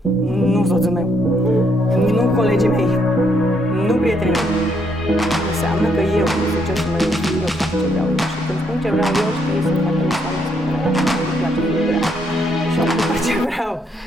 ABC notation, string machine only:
X:1
M:4/4
L:1/8
Q:1/4=125
K:B
V:1 name="String machine"
[B,,F,Dc]8- | [B,,F,Dc]8 | [E,,E,Gd]8- | [E,,E,Gd]8 |
[D,B,C]8- | [D,B,C]8 | [E,Gd]8 |]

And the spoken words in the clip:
mm. nu soțul meu, mm. nu colegii mei, nu prietenii mei, înseamnă că eu, e succesul meu, eu fac ce vreau eu. Și când spun ce vreau eu, știi, sunt foarte mulți oameni spun că da, și eu mă duc la ce film vreau. Mm. Și eu îmi cumpăr ce vreau.